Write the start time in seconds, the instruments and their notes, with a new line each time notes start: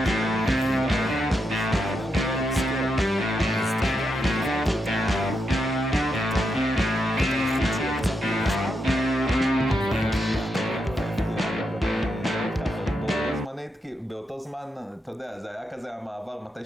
0.05 picked electric bass A1, overdriven electric guitar A2, kick, snare, open hi-hat
0.47 picked electric bass C2, overdriven electric guitar C3, kick, snare, open hi-hat
0.89 picked electric bass A1, overdriven electric guitar A2, kick, snare, open hi-hat
1.09 picked electric bass D2, overdriven electric guitar D3
1.30 picked electric bass A1, overdriven electric guitar A2, kick, snare, open hi-hat
1.51 picked electric bass A1, overdriven electric guitar A2
1.72 picked electric bass G1, overdriven electric guitar G2, kick, snare, open hi-hat
1.92 picked electric bass A1, overdriven electric guitar A2
2.15 picked electric bass C2, overdriven electric guitar C3, kick, snare, open hi-hat
2.56 picked electric bass C2, overdriven electric guitar C3, kick, snare, open hi-hat
2.98 picked electric bass G2, overdriven electric guitar G3, kick, snare, open hi-hat
3.18 picked electric bass A1, overdriven electric guitar A2
3.39 picked electric bass A1, overdriven electric guitar A2, kick, snare, crash
3.81 picked electric bass C2, overdriven electric guitar C3, kick, snare, open hi-hat
4.23 picked electric bass A1, overdriven electric guitar A2, kick, snare, open hi-hat
4.44 picked electric bass D2, overdriven electric guitar D3
4.65 picked electric bass A1, overdriven electric guitar A2, kick, snare, open hi-hat
4.87 picked electric bass A1, overdriven electric guitar A2
5.08 picked electric bass G1, overdriven electric guitar G2, kick, snare, open hi-hat
5.29 picked electric bass A1, overdriven electric guitar A2
5.49 picked electric bass C2, overdriven electric guitar C3, kick, snare, open hi-hat
5.92 picked electric bass D2, overdriven electric guitar D3, kick, snare, open hi-hat
6.13 picked electric bass A1, overdriven electric guitar A2
6.36 kick, snare, open hi-hat
6.55 picked electric bass C2, overdriven electric guitar C3
6.76 picked electric bass A1, overdriven electric guitar A2, kick, snare, open hi-hat
7.17 picked electric bass C2, overdriven electric guitar C3, kick, open hi-hat
7.22 snare
7.60 picked electric bass A1, overdriven electric guitar A2, kick, open hi-hat
7.64 snare
7.79 picked electric bass D2, overdriven electric guitar D3
8.00 picked electric bass A1, overdriven electric guitar A2, kick
8.05 snare, open hi-hat
8.22 picked electric bass A1, overdriven electric guitar A2
8.45 picked electric bass G1, overdriven electric guitar G2, kick, snare, open hi-hat
8.65 picked electric bass A1, overdriven electric guitar A2
8.85 picked electric bass C2, overdriven electric guitar C3, kick, snare, open hi-hat
9.28 picked electric bass C2, overdriven electric guitar C3, kick, snare
9.41 snare
9.60 high tom
9.69 picked electric bass G2, overdriven electric guitar G3, kick, mid tom
9.91 picked electric bass A1, overdriven electric guitar A2, floor tom
10.02 floor tom
10.12 picked electric bass A1, overdriven electric guitar A2 E3 A3, kick, crash
10.33 picked electric bass A1, overdriven electric guitar A2 E3, kick
10.54 picked electric bass A1, overdriven electric guitar A2 E3 A3, snare, crash
10.75 picked electric bass A1, overdriven electric guitar A2 E3
10.87 kick
10.97 picked electric bass A1, overdriven electric guitar A2 E3, kick, crash
11.18 picked electric bass A1, overdriven electric guitar A2 E3, kick
11.37 picked electric bass A1, overdriven electric guitar A2 E3 A3, snare, crash
11.59 picked electric bass A1, overdriven electric guitar A2 E3
11.81 picked electric bass A1, overdriven electric guitar A2 E3 A3, kick, crash
12.03 picked electric bass A1, overdriven electric guitar A2 E3, kick
12.22 picked electric bass A1, overdriven electric guitar A2 E3 A3, snare, crash
12.44 picked electric bass A1, overdriven electric guitar A2 E3
12.56 kick
12.65 picked electric bass A1, overdriven electric guitar A2 E3, kick, crash
12.86 picked electric bass C#2, overdriven electric guitar A2 E3, kick
13.06 picked electric bass D2, overdriven electric guitar D3 A3 D4, snare, crash
13.29 overdriven electric guitar D3 A3